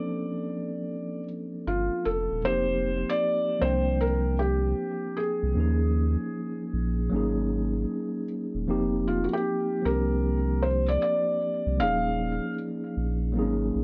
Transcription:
Already playing: F3 A#3 C4 C#4 D4 A4 D5
1.67 G1 F4
2.05 F1 A4
2.32 D#1
2.44 F1 F3 A#3 C4 D#4 G4 C5
3.09 D5
3.59 C2 F3 A#3 C4 C5
3.64 D4 G5
4.01 A#4
4.39 G4
5.17 G#4
5.43 C2
5.53 D#2 F3 A#3 C#4
5.58 D#4 G#4
6.73 A#1
7.10 G#1 F#3 A#3 C#4
7.15 D#4 G#4
8.55 D#1
8.68 F1 F3 A#3 C4 D#4 G4
9.08 F4
9.24 F#4
9.33 G4
9.82 C2 F3 A#3 C4 A#4
9.87 D4 G4
10.62 C5
10.88 D5
11.02 D5
11.67 C2
11.76 D#1 F3 A#3 C#4 F5
11.81 D#4 G#4
12.97 A#1
13.32 G#1 F#3 A#3 C4
13.37 D#4 G#4
13.42 C#4
13.75 A#1

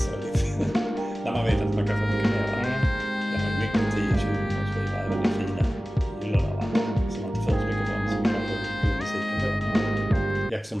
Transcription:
Already playing: G3 A#3 D4 F4 G4 G#4 A#4
0.01 closed hi-hat
0.22 closed hi-hat
0.35 G1, kick
0.39 closed hi-hat
0.61 snare, closed hi-hat
0.75 F5, snare, closed hi-hat
0.97 A#4 G5, closed hi-hat
1.15 closed hi-hat
1.35 A1 F5, closed hi-hat
1.47 G#1 G#3 A#3 C4 D#4 G5, kick, closed hi-hat
1.52 G4
1.72 closed hi-hat
1.87 A#4, closed hi-hat
2.08 G#3 A#3 C4 D#4
2.12 G4, closed hi-hat
2.25 snare, closed hi-hat
2.47 closed hi-hat
2.64 C5, closed hi-hat
2.83 kick, closed hi-hat
3.00 closed hi-hat
3.21 closed hi-hat
3.37 G1, closed hi-hat
3.61 closed hi-hat
3.73 G#1 G#3 A#3 C4 D#4, snare, closed hi-hat
3.77 G#4 A#4
3.96 closed hi-hat
4.10 G1 G3 A3 D4 F4 A#4, kick
4.14 A#3 G4, closed hi-hat
4.34 closed hi-hat
4.49 G1, closed hi-hat
4.72 closed hi-hat
4.86 closed hi-hat
5.07 G3 A#3 D4 F4
5.11 F#4, closed hi-hat
5.18 G4
5.24 snare, closed hi-hat
5.47 closed hi-hat
5.60 kick, snare, closed hi-hat
5.86 closed hi-hat
5.97 kick
6.01 closed hi-hat
6.22 closed hi-hat
6.35 G1, kick
6.39 closed hi-hat
6.61 snare, closed hi-hat
6.72 G3 A#3 D4 F4, snare, closed hi-hat
6.77 A#4
6.96 kick, closed hi-hat
7.15 closed hi-hat
7.34 A1, closed hi-hat
7.47 G#1 G#3 A#3 C4 D#4 G5, kick, closed hi-hat
7.52 G#4 G5
7.72 closed hi-hat
7.86 closed hi-hat
8.06 G#3 A#3 C4 D#4
8.11 F4, closed hi-hat
8.25 C5, snare, closed hi-hat
8.48 closed hi-hat
8.64 closed hi-hat
8.83 kick, closed hi-hat
9.01 D#5, closed hi-hat
9.22 closed hi-hat
9.37 G1, closed hi-hat
9.61 D#5, closed hi-hat
9.72 G#1 G#3 A#3 C4 D#4, snare, closed hi-hat
9.77 G4
9.97 closed hi-hat
10.10 G1 F3 G3 A#3 D4 F4 A#4 C5, kick
10.14 G4, closed hi-hat
10.36 closed hi-hat

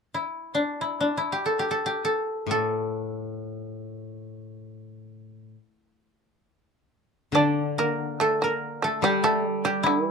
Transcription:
0.14 E4
0.55 D4
0.81 E4
1.00 D4
1.17 E4
1.32 G4
1.46 A4
1.59 G4
1.71 A4
1.86 G4
2.05 A4
2.46 A2
2.51 A4
7.32 D3 D4 D5
7.78 A#3 A#4
8.20 A3 A4
8.42 A#3 A#4
8.82 A3 A4
9.02 G3 G4
9.24 A3 A4
9.49 G3
9.65 G3 G4
9.83 D3 E4
10.04 E3

